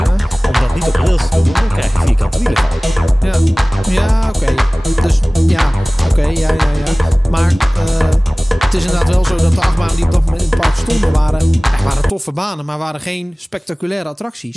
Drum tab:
HH |xxoxxxoxxxoxxxox|xxo-xxoxxxoxxxo-|xxoxxxoxxxoxxxo-|xxo-xxoxxxoxxxo-|
SH |x-x-x-x-x-x-x-x-|x-x-x---x-x-x-x-|x-x-x-x-x-x-x-xx|x-x-x---x-x-x-x-|
CP |----x----x--x---|----x-------x---|----x-------x---|----x-------x---|
SD |---ro--r---oo---|---roo-r----oo-r|---ro--r---oo--o|---roo-r----oo-r|
BD |o---o---oo--o---|o---o---oo--o---|o---o---oo--o---|o---o---oo--o---|

HH |xxoxxxoxxxoxxxox|xxoxxxoxxxoxxxox|
SH |x-x-x-x-x-x-x-x-|x-x-x---x-x-x-x-|
CP |----x----x--x---|----x-------x---|
SD |---ro--r---oo---|---roo-r----oo-r|
BD |o---o---oo--o---|o---o---oo--o---|